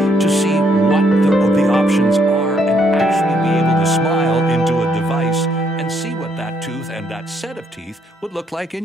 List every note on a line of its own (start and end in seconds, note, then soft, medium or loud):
0.00 1.97 G3 medium
0.00 2.96 G3 medium
0.00 2.96 D4 medium
0.00 2.96 E4 medium
0.00 1.99 G4 loud
0.00 0.90 A4 medium
0.00 2.96 A4 medium
0.00 0.43 B4 medium
0.00 2.96 D5 medium
0.90 3.10 A4 medium
1.11 1.38 B4 medium
1.32 3.30 C5 loud
1.73 3.58 D5 medium
2.57 4.30 E5 medium
2.78 3.06 F#5 medium
2.99 7.11 E3 medium
2.99 7.27 F#3 medium
2.99 7.27 G3 medium
2.99 7.11 E4 medium
2.99 7.11 B4 medium
2.99 7.27 E5 medium
2.99 7.11 G5 medium
2.99 4.55 G5 medium